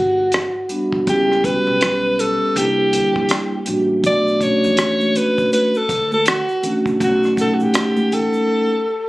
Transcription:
Already playing: upright bass G1, alto saxophone F#4
0.32 cross-stick, closed hi-hat
0.68 vibraphone G3 B3 D4 F#4, closed hi-hat
0.92 kick
1.06 upright bass C#2, vibraphone G3 B3 C#4 E4, alto saxophone G4, kick, closed hi-hat
1.32 cross-stick
1.42 vibraphone G3 B3 C#4 F#4, alto saxophone B4, kick, closed hi-hat
1.52 vibraphone G4
1.67 upright bass B1
1.81 cross-stick, closed hi-hat
2.19 alto saxophone A4, closed hi-hat
2.54 upright bass C2, vibraphone G3 A#3 D4 E4, closed hi-hat
2.58 alto saxophone G4
2.93 upright bass D2, closed hi-hat
3.16 kick
3.29 cross-stick, closed hi-hat
3.65 upright bass A1, vibraphone G3 A#3 D4 F#4, closed hi-hat
4.02 upright bass B1, vibraphone A3 B3 D4 F#4, kick, closed hi-hat, shaker
4.07 alto saxophone D5
4.27 shaker
4.40 vibraphone A3 C#4 D4 F#4, alto saxophone C#5, kick, closed hi-hat, shaker
4.64 upright bass E2, shaker
4.77 cross-stick, closed hi-hat, shaker
5.01 high conga, shaker
5.15 alto saxophone B4, closed hi-hat, high conga, low conga, shaker
5.38 kick, shaker
5.53 alto saxophone B4, closed hi-hat, high conga, shaker
5.74 alto saxophone A4, shaker
5.89 upright bass D2, kick, closed hi-hat, shaker
6.12 alto saxophone A4, high conga, shaker
6.26 alto saxophone F#4, cross-stick, closed hi-hat, shaker
6.48 shaker
6.62 vibraphone A3 C#4 D4 F#4, closed hi-hat, low conga, shaker
6.86 kick, shaker
6.99 upright bass B1, vibraphone A3 C#4 D#4 F#4, kick, closed hi-hat, shaker
7.03 alto saxophone F#4
7.23 cross-stick, shaker
7.36 vibraphone A3 C#4 D#4 F#5, kick, closed hi-hat, shaker
7.41 alto saxophone A4
7.54 alto saxophone F#4
7.60 upright bass A1, alto saxophone G4, shaker
7.74 cross-stick, closed hi-hat, shaker
7.97 high conga, shaker
8.12 alto saxophone A4, closed hi-hat, high conga, low conga, shaker
8.33 shaker

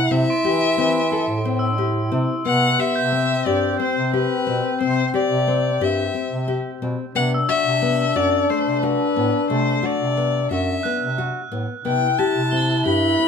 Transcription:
Already playing: french horn E4, violin F#5
0.11 bass clarinet C3, nylon-string guitar C4, violin E5
0.30 crotales C6
0.44 bass clarinet E3, nylon-string guitar G4
0.78 bass clarinet E3, nylon-string guitar C4
1.12 nylon-string guitar A4
1.28 bass clarinet A2
1.44 french horn C4, nylon-string guitar C4
1.59 crotales E6
1.78 french horn E4, nylon-string guitar G4
2.12 bass clarinet C3, nylon-string guitar C4
2.45 bass clarinet C3, nylon-string guitar B3, french horn B3, violin F#5
2.79 nylon-string guitar G4, violin E5
2.95 bass clarinet C3, crotales G6
3.12 nylon-string guitar C4, french horn C4
3.46 bass clarinet G2, nylon-string guitar G4, violin D5
3.80 nylon-string guitar C4, violin C5
3.96 bass clarinet C3
4.13 nylon-string guitar G4, violin B4
4.47 bass clarinet B2, nylon-string guitar C4
4.80 bass clarinet C3, nylon-string guitar C4, violin C5
5.14 nylon-string guitar G4, violin D5
5.30 bass clarinet C3
5.48 nylon-string guitar C4
5.80 bass clarinet G2, nylon-string guitar G4, violin E5
6.14 nylon-string guitar C4
6.31 bass clarinet C3
6.48 nylon-string guitar G4
6.81 bass clarinet B2, nylon-string guitar C4
7.15 bass clarinet C3, nylon-string guitar B3, french horn D4, violin F#5
7.34 crotales E6
7.49 nylon-string guitar F#4, violin E5
7.65 bass clarinet C3
7.82 nylon-string guitar B3
8.16 bass clarinet F#2, nylon-string guitar F#4, violin D5
8.50 nylon-string guitar A3, violin C5
8.66 bass clarinet C3
8.83 nylon-string guitar F#4, violin B4
9.16 bass clarinet A2, nylon-string guitar B3
9.50 bass clarinet C3, nylon-string guitar A3, violin C5
9.83 nylon-string guitar F#4, violin D5
10.00 bass clarinet C3
10.17 nylon-string guitar B3
10.50 bass clarinet F#2, nylon-string guitar F#4, violin E5
10.83 nylon-string guitar B3, crotales F#6
11.01 bass clarinet C3
11.18 nylon-string guitar F#4
11.51 bass clarinet A2, nylon-string guitar B3
11.84 bass clarinet C3, nylon-string guitar B3, french horn E4, violin G5
12.19 nylon-string guitar G4, violin A5
12.35 bass clarinet C3
12.51 nylon-string guitar C4, crotales G7
12.56 crotales B7
12.62 crotales C8
12.85 bass clarinet G2, nylon-string guitar G4, violin B5
13.19 nylon-string guitar C4

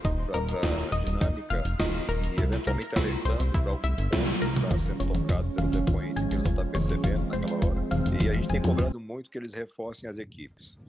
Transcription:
0.05 analog synth bass D#1, synth arpeggio sound D#4, kick, closed hi-hat
0.34 analog synth bass D#1, synth arpeggio sound A#4, closed hi-hat
0.49 closed hi-hat
0.63 analog synth bass D#1, synth arpeggio sound D#4, kick, snare, closed hi-hat
0.92 analog synth bass D#1, synth arpeggio sound D#5, closed hi-hat
1.07 analog synth bass D#1, closed hi-hat
1.21 analog synth bass F1, synth arpeggio sound D#4, kick, closed hi-hat
1.50 analog synth bass F1, synth arpeggio sound F5, closed hi-hat
1.65 analog synth bass F1, closed hi-hat
1.80 analog synth bass D#1, synth arpeggio sound D#4, kick, snare, closed hi-hat
2.09 analog synth bass D#1, synth arpeggio sound A#4, closed hi-hat
2.23 closed hi-hat
2.38 analog synth bass C2, synth arpeggio sound E4, kick, closed hi-hat
2.53 snare
2.67 analog synth bass C2, synth arpeggio sound A#4, closed hi-hat
2.82 closed hi-hat
2.96 analog synth bass C2, synth arpeggio sound E4, kick, snare, closed hi-hat
3.25 analog synth bass C2, synth arpeggio sound C5, closed hi-hat
3.40 analog synth bass C2, closed hi-hat
3.54 analog synth bass C2, synth arpeggio sound E4, kick, closed hi-hat
3.84 analog synth bass C2, synth arpeggio sound E5, closed hi-hat
3.98 analog synth bass G1, closed hi-hat
4.13 analog synth bass C2, synth arpeggio sound E4, kick, snare, closed hi-hat, high tom
4.27 high tom
4.42 analog synth bass C2, synth arpeggio sound A#4, closed hi-hat
4.56 closed hi-hat, mid tom
4.71 analog synth bass F1, analog synth pad F3 G#3 C#4, synth arpeggio sound F4, kick, closed hi-hat, mid tom
5.00 analog synth bass F1, synth arpeggio sound C#5, closed hi-hat
5.15 closed hi-hat, mid tom
5.29 analog synth bass F1, synth arpeggio sound F4, kick, closed hi-hat
5.58 analog synth bass F1, synth arpeggio sound F5, closed hi-hat, mid tom
5.73 analog synth bass F1, closed hi-hat
5.87 analog synth bass G#1, synth arpeggio sound F4, kick, closed hi-hat, mid tom
6.16 analog synth bass G#1, synth arpeggio sound G#5, closed hi-hat
6.31 analog synth bass G#1, closed hi-hat
6.46 analog synth bass F1, synth arpeggio sound F4, kick, closed hi-hat
6.75 analog synth bass F1, synth arpeggio sound C#5, closed hi-hat, mid tom
6.89 closed hi-hat
7.04 analog synth bass F1, analog synth pad C4, synth arpeggio sound F4, kick, closed hi-hat, mid tom
7.33 analog synth bass F1, synth arpeggio sound C5, closed hi-hat
7.48 closed hi-hat
7.62 analog synth bass F1, synth arpeggio sound F4, kick, closed hi-hat
7.91 analog synth bass F1, synth arpeggio sound F5, closed hi-hat, mid tom
8.06 analog synth bass F1, closed hi-hat
8.20 analog synth bass F1, synth arpeggio sound F4, kick, closed hi-hat, mid tom
8.50 analog synth bass F1, synth arpeggio sound G#5, closed hi-hat
8.64 analog synth bass F2, closed hi-hat, mid tom
8.79 analog synth bass F1, synth arpeggio sound F4, kick, closed hi-hat

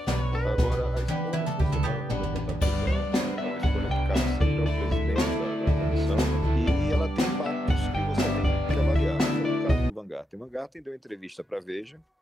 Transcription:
Already playing: clean electric guitar D5
0.06 fingered electric bass B1, steel-string acoustic guitar B2 F#3 B3 D4 F#4 B4, snare, open hi-hat
0.22 clean electric guitar C#5
0.32 steel-string acoustic guitar B3 D4 F#4 B4, clean electric guitar B4, open hi-hat
0.58 fingered electric bass B1, steel-string acoustic guitar B3 D4 G4 B4, kick, snare
0.71 snare
0.82 fingered electric bass B1, steel-string acoustic guitar D4 G4 B4
0.96 snare
1.08 steel-string acoustic guitar B3 D4 G4 B4, mandolin G4, high tom
1.33 mandolin E4, steel-string acoustic guitar G4 B4, high tom
1.37 steel-string acoustic guitar D4
1.46 mandolin A4, clean electric guitar A4, mid tom
1.59 fingered electric bass D2, steel-string acoustic guitar B3 D4 G4 B4, mandolin G4, kick
1.72 mandolin A4, mid tom
1.83 mandolin B3 G4, steel-string acoustic guitar D4 G4 B4, mid tom
2.09 fingered electric bass A1, steel-string acoustic guitar B3 D4 G4 B4, mid tom
2.23 floor tom
2.35 steel-string acoustic guitar D4 G4 B4, floor tom
2.49 floor tom
2.60 fingered electric bass G1, overdriven electric guitar G2, steel-string acoustic guitar G3 B3 D4 B4, clean electric guitar D5, kick, crash
2.87 steel-string acoustic guitar B3 D4 B4, clean electric guitar D5, kick
3.11 steel-string acoustic guitar G3 B3 D4 B4, snare, open hi-hat
3.36 steel-string acoustic guitar B3 D4 B4, clean electric guitar E5
3.63 fingered electric bass G1, steel-string acoustic guitar G3 B3 D4 B4, clean electric guitar F#5, kick, open hi-hat
3.87 fingered electric bass C2, overdriven electric guitar G3, steel-string acoustic guitar B3 D4 B4, clean electric guitar G5
4.14 steel-string acoustic guitar G3 B3 D4 B4, clean electric guitar E5, snare, open hi-hat
4.40 fingered electric bass D2, overdriven electric guitar D3, steel-string acoustic guitar A3 E4 A4, clean electric guitar D5, kick
4.66 steel-string acoustic guitar D3 A3 E4 A4, clean electric guitar D5, open hi-hat
4.90 steel-string acoustic guitar A3 E4 A4, clean electric guitar E5, kick
5.16 steel-string acoustic guitar D3 A3 E4 A4, clean electric guitar D5, snare, open hi-hat
5.30 snare
5.42 steel-string acoustic guitar A3 E4 A4
5.67 fingered electric bass D2, steel-string acoustic guitar D3 A3 E4 A4, kick, open hi-hat
5.91 fingered electric bass D2, overdriven electric guitar D3, steel-string acoustic guitar A3 E4 A4
6.06 snare
6.17 steel-string acoustic guitar D3 A3 E4 A4, snare, open hi-hat
6.43 steel-string acoustic guitar A3 E4 A4, kick
6.67 fingered electric bass G1, steel-string acoustic guitar G2 D3 G3 B3 D4 G4, clean electric guitar D5, kick, open hi-hat
6.93 steel-string acoustic guitar G3 B3 D4 G4, clean electric guitar D5, kick
7.18 steel-string acoustic guitar G2 D3 G3 B3 D4 G4, snare, open hi-hat
7.44 steel-string acoustic guitar G3 B3 D4 G4, clean electric guitar E5
7.68 fingered electric bass G1, steel-string acoustic guitar G3 B3 D4 G4, clean electric guitar F#5, kick, open hi-hat
7.94 fingered electric bass G1, steel-string acoustic guitar G3 B3 D4 G4, clean electric guitar G5
8.17 steel-string acoustic guitar G2 D3 G3 B3 D4 G4, clean electric guitar E5, snare, open hi-hat
8.44 steel-string acoustic guitar B3 D4 G4, clean electric guitar D5, kick
8.48 steel-string acoustic guitar G3
8.69 fingered electric bass D2, steel-string acoustic guitar D3 E3 A3 D4 E4, clean electric guitar D5, kick, open hi-hat
8.94 steel-string acoustic guitar D4 E4, clean electric guitar E5, kick
8.99 steel-string acoustic guitar A3
9.19 steel-string acoustic guitar D3 E3 A3 D4 E4, clean electric guitar E5, snare, open hi-hat
9.32 snare
9.45 steel-string acoustic guitar A3 D4 E4, clean electric guitar D5
9.69 fingered electric bass B1, overdriven electric guitar B2, steel-string acoustic guitar F#3 B3 D#4 F#4, clean electric guitar D#5, kick, open hi-hat

